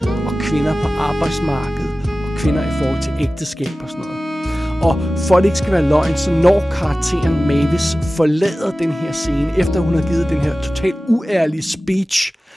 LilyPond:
<<
  \new Staff \with { instrumentName = "Tenor saxophone" } { \time 6/8 \key cis \dorian \tempo 4. = 50 gis'2~ gis'8 gis'8 | e'4 r8 dis'4. | cis'2~ cis'8 fis'8 | e'4 r8 e'4. |
cis'2~ cis'8 r8 | }
  \new Staff \with { instrumentName = "FM electric piano" } { \time 6/8 \key cis \dorian <fis gis ais b dis'>2. | <e gis b cis' dis''>2. | <fis ais b cis' dis'>2. | <dis e g ais cis'>2. |
<e fis gis b dis'>2. | }
  \new Staff \with { instrumentName = "Analog synth bass" } { \clef bass \time 6/8 \key cis \dorian gis,,4 fis,,4. gis,,8 | cis,4 ais,,8 r4 ais,,8 | dis,4 cis,4. ais,,8 | dis,4 gis,,8 r4 gis,,8 |
cis,4 b,,8 r4. | }
  \new DrumStaff \with { instrumentName = "Drums" } \drummode { \time 6/8 <hh bd>8 hh8 <hh bd>8 <hh sn>8 hh8 <hh bd>8 | <hh bd>8 hh8 <hh bd>8 <hh sn>8 hh8 hh8 | <hh bd>8 hh8 <hh bd>8 <hh sn>8 hh8 <hh bd>8 | <hh bd>8 hh8 <hh bd>8 <hh sn>8 hh8 hh8 |
<hh bd>8 hh8 <hh bd>8 r4. | }
>>